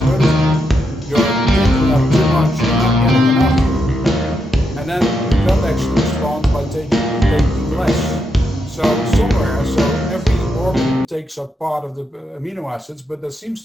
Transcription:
0.04 0.22 C2 medium
0.04 0.18 C3 medium
0.04 open hi-hat medium
0.20 0.51 D#2 medium
0.20 0.51 D#3 loud
0.20 snare loud
0.20 open hi-hat medium
0.54 open hi-hat soft
0.71 kick loud
0.71 open hi-hat medium
1.02 open hi-hat medium
1.16 1.46 A#2 loud
1.16 1.46 A#3 loud
1.16 snare loud
1.16 open hi-hat medium
1.47 1.65 G2 medium
1.47 1.64 G3 loud
1.47 kick loud
1.47 open hi-hat medium
1.64 1.94 C2 medium
1.64 1.93 C3 medium
1.64 kick loud
1.64 open hi-hat medium
1.94 2.13 C2 medium
1.94 2.09 C3 medium
1.94 open hi-hat medium
2.12 2.43 D#2 medium
2.12 2.42 D#3 medium
2.12 snare loud
2.12 open hi-hat medium
2.45 open hi-hat soft
2.60 3.07 A#1 medium
2.60 3.08 A#2 medium
2.60 snare medium
2.79 snare medium
3.02 high tom medium
3.08 3.55 C3 medium
3.08 3.56 C4 medium
3.08 mid tom medium
3.41 floor tom medium
3.51 floor tom medium
3.58 3.86 C2 medium
3.58 kick loud
3.58 open hi-hat medium
3.88 4.04 C2 medium
4.05 4.33 D#2 medium
4.05 snare loud
4.05 open hi-hat medium
4.53 kick medium
4.53 open hi-hat medium
5.01 5.29 A#2 medium
5.01 snare loud
5.01 open hi-hat medium
5.32 5.47 G2 medium
5.32 kick loud
5.49 5.77 C2 medium
5.49 kick medium
5.49 open hi-hat medium
5.79 5.95 C2 medium
5.95 6.24 D#2 medium
5.95 snare loud
5.95 open hi-hat medium
6.44 kick loud
6.44 open hi-hat medium
6.91 7.20 A#2 medium
6.91 snare loud
6.91 open hi-hat medium
7.22 7.38 G2 loud
7.22 kick loud
7.39 7.68 C2 medium
7.39 kick loud
7.39 open hi-hat medium
7.71 7.87 C2 medium
7.87 8.16 D#2 medium
7.87 snare loud
7.87 open hi-hat medium
8.35 kick loud
8.35 open hi-hat medium
8.83 9.11 A#2 medium
8.83 snare loud
8.83 open hi-hat medium
9.13 9.29 G2 medium
9.13 kick loud
9.31 9.60 C2 medium
9.31 kick loud
9.31 open hi-hat medium
9.60 9.77 C2 medium
9.78 10.07 D#2 loud
9.78 snare loud
9.78 open hi-hat medium
10.27 10.71 A#1 medium
10.27 kick loud
10.27 open hi-hat medium
10.74 11.05 C3 medium
10.74 snare medium

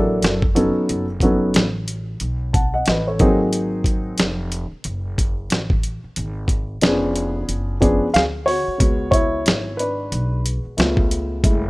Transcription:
0.00 0.20 A1 medium
0.00 0.39 F#3 medium
0.00 0.39 A#3 medium
0.00 0.39 D4 medium
0.00 0.39 E4 medium
0.00 0.42 A4 medium
0.22 0.73 F#1 medium
0.22 snare loud
0.22 closed hi-hat medium
0.42 kick medium
0.55 1.04 F#3 medium
0.55 1.05 B3 medium
0.55 1.05 C#4 medium
0.55 1.05 D#4 medium
0.55 1.05 A4 medium
0.55 closed hi-hat medium
0.76 muted upright bass stroke soft
0.89 1.52 F#1 loud
0.89 closed hi-hat medium
1.20 1.63 F#3 medium
1.20 1.63 B3 medium
1.20 1.63 C#4 medium
1.20 1.64 D#4 medium
1.20 1.64 A4 medium
1.20 kick medium
1.20 closed hi-hat medium
1.54 2.18 A1 medium
1.54 snare loud
1.54 closed hi-hat medium
1.88 closed hi-hat medium
2.20 2.84 B1 medium
2.20 closed hi-hat medium
2.53 2.72 F#5 medium
2.53 2.72 A5 medium
2.53 kick loud
2.53 closed hi-hat medium
2.74 2.86 D#5 medium
2.74 2.86 F#5 medium
2.86 3.18 A1 medium
2.86 3.07 B4 medium
2.86 3.06 D#5 medium
2.86 snare loud
2.86 closed hi-hat medium
3.07 3.39 A4 medium
3.07 3.39 C#5 medium
3.19 4.15 G#1 medium
3.19 4.27 F#3 medium
3.19 4.27 A#3 medium
3.19 4.27 C4 medium
3.19 4.27 D#4 medium
3.19 4.27 G#4 medium
3.19 kick loud
3.19 closed hi-hat medium
3.53 closed hi-hat medium
3.84 kick medium
3.84 closed hi-hat medium
4.18 4.69 F1 medium
4.18 snare loud
4.18 closed hi-hat medium
4.52 closed hi-hat medium
4.71 muted upright bass stroke soft
4.84 5.48 F#1 loud
4.84 closed hi-hat medium
5.18 kick medium
5.18 closed hi-hat medium
5.50 6.01 A1 medium
5.50 snare loud
5.50 closed hi-hat medium
5.70 kick medium
5.83 closed hi-hat medium
6.04 muted upright bass stroke soft
6.16 6.80 G#1 medium
6.16 closed hi-hat medium
6.48 kick medium
6.48 closed hi-hat medium
6.81 7.45 F1 medium
6.81 7.76 F3 medium
6.81 7.76 B3 medium
6.81 7.76 C#4 medium
6.81 7.76 D4 medium
6.81 7.76 G#4 medium
6.81 snare loud
6.81 closed hi-hat medium
7.16 closed hi-hat medium
7.49 7.99 F#1 medium
7.49 closed hi-hat medium
7.80 8.06 F3 medium
7.80 8.06 B3 medium
7.80 8.06 C#4 medium
7.80 8.07 D4 medium
7.80 8.07 G#4 medium
7.80 kick medium
7.80 closed hi-hat medium
8.02 muted upright bass stroke soft
8.14 8.65 D2 medium
8.14 8.23 G#4 medium
8.14 8.21 F5 loud
8.14 snare loud
8.14 closed hi-hat medium
8.46 8.78 F#4 medium
8.46 9.10 C#5 loud
8.46 open hi-hat medium
8.68 muted upright bass stroke soft
8.78 9.43 C#2 loud
8.78 10.73 G#3 soft
8.78 10.74 B3 soft
8.78 10.74 F#4 medium
8.78 kick loud
8.78 closed hi-hat medium
9.11 9.75 E4 medium
9.11 9.80 C#5 medium
9.11 kick medium
9.11 closed hi-hat medium
9.46 10.09 G#1 medium
9.46 snare loud
9.46 closed hi-hat medium
9.77 10.42 D4 medium
9.77 10.40 B4 medium
9.77 closed hi-hat medium
10.12 10.62 B1 loud
10.12 closed hi-hat medium
10.46 closed hi-hat medium
10.65 muted upright bass stroke soft
10.77 11.41 C#2 loud
10.77 11.40 A3 medium
10.77 11.41 B3 medium
10.77 11.41 F4 medium
10.77 snare loud
10.77 closed hi-hat medium
10.97 kick medium
11.11 closed hi-hat medium
11.43 11.70 F#1 loud
11.43 11.70 G#3 medium
11.43 11.70 A3 soft
11.43 11.70 E4 medium
11.43 kick loud
11.43 closed hi-hat medium

